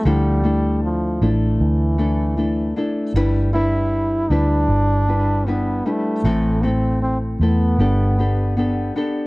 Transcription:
X:1
M:4/4
L:1/8
Q:1/4=78
K:Gmix
V:1 name="Nylon-string guitar"
[D,F,A,DEA] [A,DEA]2 [A,DEA]2 [A,DEA] [A,DEA] [A,DEA] | [G,DEB] [G,DEB]2 [G,DEB]2 [G,DEB] [G,DEB] [G,DEB] | [A,,E,A,CEA] [A,CEA]2 [A,EA] [G,B,DGA] [B,DGA] [B,DGA] [B,DGA] |]
V:2 name="Trombone"
G,2 F, z E,3 z | z E2 D3 B, A,- | A, C C B,4 z |]
V:3 name="Fingered electric bass" clef=bass
D,,3 A,,, D,,3 z | G,,,3 D,, G,,,3 z | A,,,3 E,, G,,,3 z |]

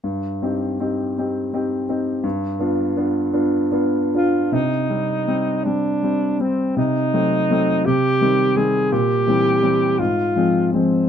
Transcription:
X:1
M:6/8
L:1/8
Q:3/8=54
K:Cm
V:1 name="Alto saxophone"
z6 | z4 z F | E3 D2 C | E3 G2 A |
G3 F2 C |]
V:2 name="Grand piano"
G,, [CEG] [CEG] [CEG] [CEG] [CEG] | G,, [=B,DF] [B,DF] [B,DF] [B,DF] [B,DF] | C, [G,C] [G,C] [G,C] [G,C] [G,C] | C, [_G,=A,C] [G,A,C] C, [E,=G,C] [E,G,C] |
B,, [=E,G,C] [E,G,C] A,, [F,A,C] [F,A,C] |]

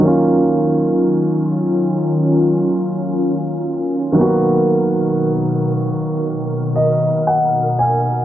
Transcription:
X:1
M:4/4
L:1/8
Q:"Swing 16ths" 1/4=58
K:Ebm
V:1 name="Grand piano"
z8 | z4 z ^d ^f a |]
V:2 name="Grand piano"
[E,G,B,DF]8 | [^D,^F,^A,=B,^F]8 |]
V:3 name="Analog synth pad" clef=bass
[E,G,DF]8 | [=B,,^D,^A]8 |]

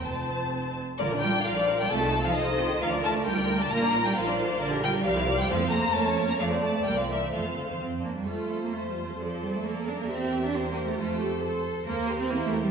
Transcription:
X:1
M:2/4
L:1/16
Q:1/4=133
K:Bb
V:1 name="Violin section"
a6 z2 | d2 g2 f3 g | a3 f e4 | f2 a2 g3 a |
b3 g f4 | [K:F] d2 g2 f3 g | f2 b2 a3 b | f2 a2 g f e2 |
f4 z4 | c8 | d4 d4 | e4 c4 |
c4 A4 | [K:Cdor] B2 c2 B2 c2 |]
V:2 name="Violin section"
a6 z2 | z4 d4 | A4 c4 | B4 B4- |
B4 c4 | [K:F] B4 d4 | c4 _d4 | d8 |
c6 z2 | A4 c4 | c4 B4- | B4 B4 |
A4 c4 | [K:Cdor] c2 B2 c2 B2 |]
V:3 name="Viola section"
[Cc]6 z2 | [FB] [Dd] [FB] [Dd] [FB] [Dd] [FB] [Dd] | [CF] [EA] [CF] [EA] [CF] [EA] [CF] [EA] | [FB] [Dd] [FB] [Dd] [FB] [Dd] [FB] [Dd] |
[FB] [Dd] [FB] [Dd] [FB] [Dd] [FB] [Dd] | [K:F] [FB] [DG] [FB] [DG] [GB] [Ec] [GB] [Ec] | [A,A] [Cc] [A,A] [Cc] [B,B] [_D_d] [B,B] [Dd] | [A,A] [Cc] [A,A] [Cc] [B,B] [Cc] [B,B] [Cc] |
[A,A] [Cc] [A,A] [Cc] C2 D2 | F4 F4 | A8 | G8 |
F2 G2 A4 | [K:Cdor] B2 G2 =E2 G2 |]
V:4 name="Cello section" clef=bass
F,,6 z2 | D,2 G,2 F,3 G, | A,3 F, E,4 | F,2 A,2 G,3 A, |
B,3 G, F,4 | [K:F] D,2 G,2 F,3 G, | F,2 B,2 A,3 B, | F,2 A,2 G, F, E,2 |
F,2 D, _E, F,2 B, G, | A,3 B, (3A,2 G,2 F,2 | F,2 G, A, B,2 D B, | C3 D (3C2 B,2 A,2 |
A,2 z6 | [K:Cdor] B,3 C (3B,2 A,2 G,2 |]
V:5 name="Double bass section" clef=bass
F,,,6 z2 | B,,,4 B,,,4 | C,,4 C,,4 | D,,4 D,,4 |
B,,,4 B,,,4 | [K:F] B,,,4 C,,4 | F,,4 F,,4 | F,,4 C,,4 |
F,,4 F,,4 | F,,8- | F,,8 | E,,8 |
F,,8 | [K:Cdor] E,,4 =E,,4 |]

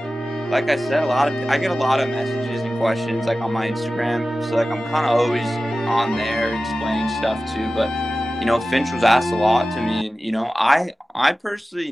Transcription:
X:1
M:12/8
L:1/8
Q:3/8=49
K:Eblyd
V:1 name="Violin"
e8- e2 z f- | f2 b c' b a g3 a3 |]
V:2 name="Violin"
G3 G3 B6 | B A G F6 F3 |]
V:3 name="Viola"
E F E C3 B,3 E3 | D6 C3 C F E |]
V:4 name="Cello" clef=bass
B,,12 | B,,3 D,,3 E,,3 F,,3 |]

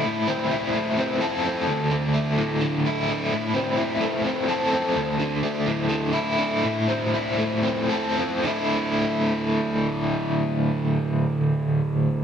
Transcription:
X:1
M:7/8
L:1/8
Q:1/4=126
K:Am
V:1 name="Overdriven electric guitar"
A,, C E A, C A C | D,, D, A, A,, D, E D, | A,, C E A, C A C | D,, D, A, A,, D, E D, |
A,, C E A, C A C | [D,,A,,D,A,E]6- [D,,A,,D,A,E]- | [D,,A,,D,A,E]6- [D,,A,,D,A,E] |]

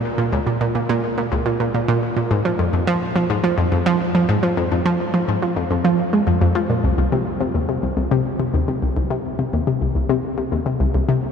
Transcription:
X:1
M:4/4
L:1/16
Q:1/4=106
K:Cphr
V:1 name="Synth arpeggio sound" clef=bass
z B,, D,, B,, B,, B,, B,, z B,, D,, B,, B,, B,, B,, z B,, | A,, F, F,, F,, F, z F, A,, F, F,, F,, F, z F, A,, F, | F,, F,, F, z F, A,, F, F,, F,, F, z A, F,, F,, F, B,, | C,, C,, C, z C, E,, C, C,, C,, C, z C, E,, C, C,, C,, |
C, z C, E,, C, C,, C,, C, z C, E,, C, C,, C,, C, z |]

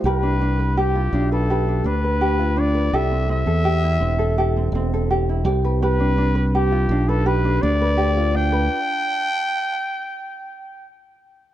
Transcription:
X:1
M:4/4
L:1/16
Q:1/4=83
K:Gmix
V:1 name="Trumpet"
B4 G3 A3 B4 d2 | e2 e8 z6 | B4 G3 A B2 d4 g2- | g12 z4 |]
V:2 name="Ukulele"
[GB] D D B G F D B [GB] D D B G F D B | [GA] C C A G E C A [GA] C C A G E G B | [GB] D D B G F D B [GB] D D B G F D B | z16 |]
V:3 name="Fingered electric bass" clef=bass
C,,6 B,,,4 D,,6 | C,,3 E,,3 E,,,4 E,,,4 C,,2- | C,,6 B,,,4 D,,6 | z16 |]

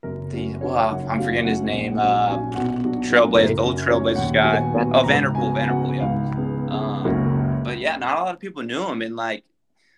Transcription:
X:1
M:6/8
L:1/8
Q:3/8=70
K:F#
V:1 name="Grand piano"
A2 c f e f- | f2 g f3 | A2 c f g2 | a g f e3 |
[F,,,C,,F,A,CFf] z4 z |]
V:2 name="Grand piano" clef=bass
[F,,,F,,] [F,CF] [F,CF] [F,,,F,,] [F,CF] [F,CF] | [A,,,A,,] [F,CF] [F,CF] [B,,,B,,] [F,=DF] [F,DF] | [F,,,F,,] [F,CF] [F,CF] [D,,,D,,] [F,B,F] [F,B,F] | [C,,,C,,] [C,B,F] [C,B,F] [C,,,C,,] [C,B,G] [C,B,G] |
z6 |]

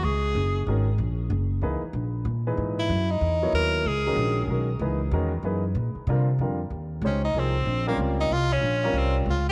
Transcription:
X:1
M:3/4
L:1/8
Q:"Swing" 1/4=188
K:F#mix
V:1 name="Tenor saxophone"
G4 z2 | z6 | z4 z E- | E D3 A2 |
G4 z2 | z6 | z6 | [K:Ebmix] z2 D E C2- |
C B, z E F D- | D2 C z F z |]
V:2 name="Grand piano"
z4 [D,G,CFA] z | z4 [E,A,DGB] z | z3 [A,,E,DGB]3 | z3 [F,B,EAc]3 |
z [D,G,CFA]3 [D,G,CFA] z | [E,A,DGB] z [D,G,CFA] z [E,A,DGB] z | z2 [=D,=G,^B,^EA] z [D,G,B,EA] z | [K:Ebmix] z2 [A,DEGc] z [F,B,CEA] z |
z [G,CDFB]3 z2 | z [G,CDFB]3 z2 |]
V:3 name="Upright bass" clef=bass
C,,2 F,,,2 G,,,2 | A,,,2 F,,,2 C,, z | A,,,2 A,,2 G,,2 | F,,2 E,,2 D,,2 |
C,,2 A,,,2 B,,,2 | C,,2 E,,2 F,,2 | A,, z ^B,,2 ^E,,2 | [K:Ebmix] E,,2 D,,2 C,,2 |
B,,,2 D,,2 C,,2 | B,,,2 C,,2 D,,2 |]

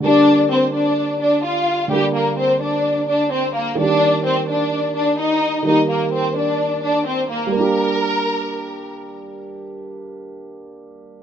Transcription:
X:1
M:4/4
L:1/8
Q:1/4=128
K:Gm
V:1 name="Violin section"
[Dd]2 [Cc] [Dd]2 [Dd] [Ff]2 | [G,G] [B,B] [Cc] [Dd]2 [Dd] [Cc] [B,B] | [Dd]2 [Cc] [Dd]2 [Dd] [Ee]2 | [Ee] [B,B] [Cc] [Dd]2 [Dd] [Cc] [B,B] |
B6 z2 | z8 |]
V:2 name="Grand piano"
[D,G,B,DG]8 | [D,G,B,DG]8 | [E,G,B,G]8 | [E,G,B,G]8 |
[G,B,DG]8- | [G,B,DG]8 |]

